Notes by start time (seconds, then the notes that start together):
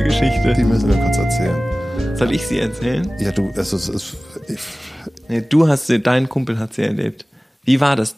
Already playing: G#1 G#3 D#4 A#4 C#5 F5
0.09 A#3 D#4 F4 F5, cross-stick, closed hi-hat
0.36 G#1, closed hi-hat
0.61 G#3 C#4 F4, kick, closed hi-hat
0.86 A#1 A#2 C#4 G#4, kick, cross-stick, closed hi-hat
0.90 A#4 F5
1.17 closed hi-hat
1.44 C5, closed hi-hat
1.71 F2, kick, closed hi-hat
1.93 A2 G3 C#4 G4
1.98 A1 D#4 A4 C#5 D#5, kick, cross-stick, closed hi-hat
2.26 B4, closed hi-hat
2.52 A1, closed hi-hat
2.78 C4 G4 A#4, kick, cross-stick, closed hi-hat
3.03 G#1 G#3 C4 A#4, kick, closed hi-hat
3.08 D#5 G5
3.34 closed hi-hat
3.58 C4 G4 A#4 C5, cross-stick, closed hi-hat
3.87 D#2, kick, closed hi-hat
4.13 D#2 D#3 C4 G4 A#4 C5, kick, closed hi-hat
4.40 C4 G4 A#4 D#5, cross-stick, closed hi-hat
4.68 D#2, closed hi-hat
4.95 C4 G4 A#4, kick, closed hi-hat
5.19 G#1 G#3 C4 G4 A#4 D#5, kick, cross-stick, closed hi-hat
5.23 A#4 G5
5.50 closed hi-hat
5.76 C4 G4 A#4 C5, closed hi-hat
6.03 D#2 C5, kick, closed hi-hat
6.29 D#2 D#3 C4 G4 A#4, kick, cross-stick, closed hi-hat
6.58 closed hi-hat
6.84 D#2 A#5, closed hi-hat
7.11 C4 G4 A#4, kick, cross-stick, closed hi-hat
7.20 F5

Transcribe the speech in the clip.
Geschichte. Die müssen wir kurz erzählen. Soll ich sie erzählen? Ja, du, also es ist, ich, Nee, du hast sie, dein Kumpel hat sie erlebt. Wie war das?